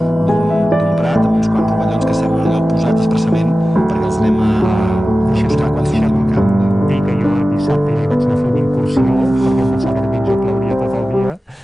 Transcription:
Already playing: G#1 G#2 E3 B3
0.28 G#3 G#5
0.50 E5
0.72 E3 D5
1.15 A1 A2
1.59 E3
2.01 C4
2.45 E3
2.88 A3
3.32 E3
3.75 D1 D2
4.19 A2
4.62 F#3
5.07 A2
5.50 D3
5.93 A2
6.37 G1 G2
6.81 D3
7.24 D4
7.68 D3
8.10 B3
8.53 D3
8.96 C2 C3
9.41 G3
9.83 E4
10.27 G3
10.70 C4
11.14 G3

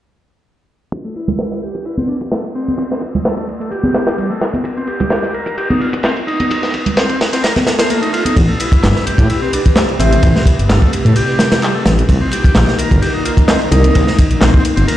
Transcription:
0.92 kick, closed hi-hat, ride
1.05 A3, closed hi-hat
1.15 E4, ride
1.28 kick, closed hi-hat, low conga
1.39 snare, closed hi-hat, ride
1.51 snare, closed hi-hat
1.62 G4, ride
1.75 kick, closed hi-hat
1.85 E4, closed hi-hat, ride
1.98 C4, closed hi-hat, high conga
2.08 D4, ride
2.21 kick, closed hi-hat
2.32 A3, snare, closed hi-hat, ride
2.45 closed hi-hat, ride
2.55 C4, ride
2.68 closed hi-hat, high conga
2.78 kick, closed hi-hat, ride
2.91 C4, snare, closed hi-hat
3.01 kick, ride
3.15 closed hi-hat, low conga
3.25 A3, snare, closed hi-hat, ride
3.37 A3, kick, closed hi-hat
3.49 ride
3.60 A3, closed hi-hat
3.71 G4, closed hi-hat, ride
3.84 closed hi-hat, high conga
3.94 snare, ride
4.07 snare, closed hi-hat, ride
4.18 G3, closed hi-hat, ride
4.30 A3, closed hi-hat
4.41 A3, snare, ride
4.54 closed hi-hat, high conga
4.64 kick, closed hi-hat, ride
4.77 C4, closed hi-hat
4.87 G4, ride
5.00 kick, closed hi-hat, low conga
5.10 snare, closed hi-hat, ride
5.22 snare, closed hi-hat
5.34 A#4, ride
5.46 kick, closed hi-hat
5.57 G4, closed hi-hat, ride
5.70 D#4, closed hi-hat, high conga
5.81 F4, ride
5.93 kick, closed hi-hat
6.03 C4, snare, closed hi-hat, ride
6.16 closed hi-hat, ride
6.27 D#4, ride
6.40 closed hi-hat, high conga
6.51 kick, closed hi-hat, ride
6.63 D#4, snare, closed hi-hat
6.74 kick, ride
6.86 closed hi-hat, low conga
6.97 C4, snare, closed hi-hat, ride
7.09 C4, kick, closed hi-hat
7.21 snare, ride
7.33 C4, snare, closed hi-hat
7.43 A#4, snare, closed hi-hat, ride, swell
7.56 snare, closed hi-hat, high conga
7.67 snare, ride
7.79 C5, snare, closed hi-hat, ride
7.90 A#3, closed hi-hat, ride
8.02 D#4, closed hi-hat
8.13 F4, ride
8.25 D#4, closed hi-hat, high conga
8.36 A1 C3 G4 B4, kick, closed hi-hat, ride
8.49 A3
8.60 E4, closed hi-hat, ride
8.72 kick, closed hi-hat
8.83 G1, snare, clap, closed hi-hat, ride
8.96 snare
9.06 G4, closed hi-hat, ride
9.18 A2, kick, closed hi-hat
9.30 E4, closed hi-hat, ride
9.42 C4
9.53 D4, closed hi-hat, ride
9.66 kick, closed hi-hat
9.76 A3 C5, snare, clap, closed hi-hat, ride
9.89 ride
9.99 A1 C4 E5, closed hi-hat, ride
10.13 closed hi-hat
10.23 A1, kick, closed hi-hat, ride
10.35 C4, snare
10.46 kick, closed hi-hat, ride
10.59 G1, closed hi-hat
10.69 G1 A3, snare, clap, closed hi-hat, ride
10.82 A3, kick
10.93 closed hi-hat, ride
11.05 A2 A3, closed hi-hat
11.16 G4, closed hi-hat, ride
11.39 snare, closed hi-hat, ride
11.52 snare, closed hi-hat, ride
11.62 G3, clap, closed hi-hat, ride
11.74 A3
11.86 A1 A3, snare, closed hi-hat, ride
11.99 closed hi-hat
12.09 C2 D#3 A#3 D#4, kick, closed hi-hat, ride
12.21 C4
12.31 G4, closed hi-hat, ride
12.44 kick, closed hi-hat
12.55 A#1, snare, clap, closed hi-hat, ride
12.68 snare
12.78 A#4, closed hi-hat, ride
12.91 G1, kick, closed hi-hat
13.02 G4, closed hi-hat, ride
13.14 D#4
13.25 F4, closed hi-hat, ride
13.37 kick, closed hi-hat
13.48 C4 D#5, snare, clap, closed hi-hat, ride
13.62 ride
13.71 C2 D#4 A#4, closed hi-hat, ride
13.84 closed hi-hat
13.95 C2, kick, closed hi-hat, ride
14.07 D#4, snare
14.18 kick, closed hi-hat, ride
14.30 A#1, closed hi-hat
14.41 A#1 C4, snare, clap, closed hi-hat, ride
14.53 C4, kick
14.65 closed hi-hat, ride
14.76 G1 C4, closed hi-hat
14.87 A#4, closed hi-hat, ride

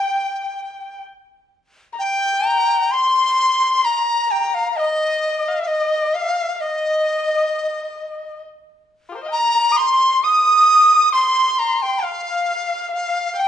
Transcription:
Already playing: G5
1.93 A#5
1.99 G5
2.47 A#5
2.91 C6
3.63 C6
3.85 A#5
4.31 G5
4.54 F5
4.71 F5
4.76 D#5
5.48 F5
5.63 F5
5.67 D#5
6.14 F5
6.55 F5
6.61 D#5
9.09 F4 G4
9.14 A#4 C5
9.22 D#5 F5
9.27 G5
9.32 A#5
9.72 D#6
9.76 C6
10.23 D#6
10.89 D#6
11.13 C6
11.59 A#5
11.82 G5
12.02 F5
12.91 F5
13.37 G5

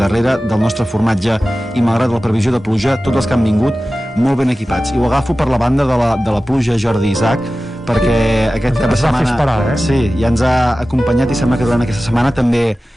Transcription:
Already playing: D#2 G3 A3 A#3 F4
0.34 D5
0.61 D#5
1.40 G2 A3 C4 D#4
1.46 F5
2.78 G2
2.84 F5
3.05 F2 G3 A3 C4
3.09 D#4
3.63 D#5
3.86 C3
3.92 F5
4.67 C2 A3 G5
4.72 D4
6.10 G5
6.33 A#1
6.89 A#4
7.13 F3 A3 C4 D4 C5
7.94 F1 A#3 D5
7.98 D4
8.76 D5
9.32 C2
9.54 F3 G#3
9.58 D2 C4 C5
9.65 D4
10.98 B4
11.24 G1 F3 A3 B3
11.29 D4

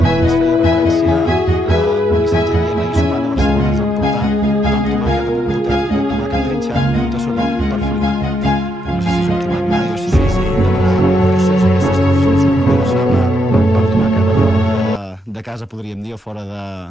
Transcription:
0.00 E1 E2 E4 B4 E5 G#5
0.22 E2 D#5 F#5
0.63 E2 E5 G#5
0.85 E2 G#4 D#5 F#5
1.06 E2 E5 G#5
1.26 E2 F#4 E5 G#5
1.48 E2 D#5 F#5
1.69 E2 G#4 B4 E5 G#5
2.11 E2 E4 E5 G#5
2.32 E2 E5 G#5
2.53 E2 D#5 F#5
2.75 E2 E5 G#5
2.95 E2 C#4 E5 G#5
3.37 C#2 G#3 F4 F5 G#5
3.59 C#2 D#5 F#5
3.81 G#4
4.01 C#2 F5 G#5
4.22 C#2 G#4 D#5 F#5
4.42 C#2 F5 G#5
4.64 C#2 F5 G#5
4.85 C#2 D#5 F#5
5.06 C#2 F4 A#4 F5 G#5
5.48 C#2 G#4 F5 G#5
5.69 C#2 F5 G#5
5.90 C#2 C#4 D#5 F#5
6.10 C#2 F5 G#5
6.31 C#2 C4 F5 G#5
6.53 A#3
6.73 C#2 A#3 F4 F5 G#5
6.95 C#2 D#5 F#5
7.38 C#2 F5 G#5
7.59 C#2 G#3 D#5 F#5
7.81 C#2 F5 G#5
8.01 C#2 F5 G#5
8.23 C#2 D#5 F#5
8.43 C#2 F5 G#5
8.86 C#2 F3 F4 F5 G#5
9.05 C#2 F5 G#5
9.28 C#2 D#5 F#5
9.49 C#2 F5 G#5
9.70 C#2 F5 G#5
10.11 F#1 F#2 C#3 F#3 F#4 A4 C#5, taiko, impact
10.34 F#2 F#3
10.55 F#1 F#2 A3 B4
10.76 F#2 F#3
10.97 F#1 F#2 C#3 A4
11.20 F#2 F#3
11.40 B4
11.62 F#2 F#3
11.81 F#1 F#2 C#3 C#4 C#5
12.04 F#2 F#3
12.23 F#1 F#2 A3 A4
12.46 F#2 F#3
12.64 F#1 F#2 B2 C#3 B3 B4
12.88 F#2 F#3
13.07 F#1 F#2 A3 A4
13.50 F#1 F#2 A2 C#3 A3 A4 C#5
13.72 F#2 F#3
13.93 F#1 F#2 A3
14.14 F#2 F#3
14.34 F#1 F#2 C#3 C#5
14.56 F#2 F#3
14.74 B4

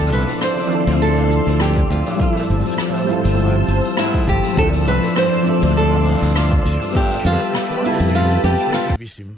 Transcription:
Already playing: D2 F3 C4 D4 E4 A4 D5 C6 E6
0.12 C2 B4, cabasa
0.28 open hi-hat, cabasa
0.41 C5, cross-stick, cabasa
0.58 open hi-hat
0.67 F3 C4 D4
0.72 E4 A4, cabasa
0.87 D2, open hi-hat, cabasa
1.02 A4, cabasa
1.31 cabasa
1.47 D2, open hi-hat, cabasa
1.60 G4, cross-stick, cabasa
1.76 kick, cabasa
1.90 D2 F4, cabasa
2.06 open hi-hat, cabasa
2.15 G3 C4
2.19 F3 E4 A4 C5 A5, kick, cabasa
2.37 open hi-hat
2.50 G1, cabasa
2.65 open hi-hat, cabasa
2.78 cross-stick, cabasa
2.95 open hi-hat
3.05 G3 C4
3.09 E4 F4 A4, cabasa
3.25 G1, open hi-hat, cabasa
3.39 cabasa
3.68 G1, cabasa
3.84 open hi-hat, cabasa
3.97 E4, cross-stick, cabasa
4.14 kick, cabasa
4.28 G1 G4, kick, cabasa
4.43 open hi-hat, cabasa
4.53 F3 C4, cabasa
4.57 D2 D4 E4 A4 D5 C6, kick
4.61 A4
4.73 open hi-hat
4.87 C2 B4, cabasa
5.03 open hi-hat, cabasa
5.16 C5, cross-stick, cabasa
5.32 open hi-hat
5.43 F3 C4 D4
5.47 A4 E5, cabasa
5.62 D2, open hi-hat, cabasa
5.77 A4, cabasa
6.07 cabasa
6.22 D2, open hi-hat, cabasa
6.36 F4, cross-stick, cabasa
6.52 kick, cabasa
6.65 D2, cabasa
6.81 open hi-hat, cabasa
6.91 G3 B3 E5
6.95 F4 G4 A4 B4 A5, kick, cabasa
7.10 open hi-hat
7.25 F2 F4, cabasa
7.41 open hi-hat, cabasa
7.55 cross-stick, cabasa
7.70 open hi-hat, cabasa
7.81 G3 B3 E5
7.85 E4 F4 A4, cabasa
7.99 F2, open hi-hat, cabasa
8.15 F4, cabasa
8.31 open hi-hat
8.43 F2 G4, cabasa
8.60 open hi-hat, cabasa
8.73 F4, cross-stick, cabasa
8.89 kick, open hi-hat, cabasa

